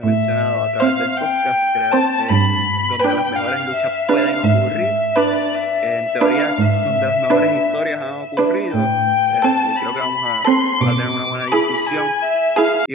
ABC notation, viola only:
X:1
M:12/8
L:1/8
Q:3/8=56
K:Am
V:1 name="Viola"
z2 C z2 C z2 D z2 D | z2 D z2 D z2 D z2 D | z2 C z2 C z2 E z2 E |]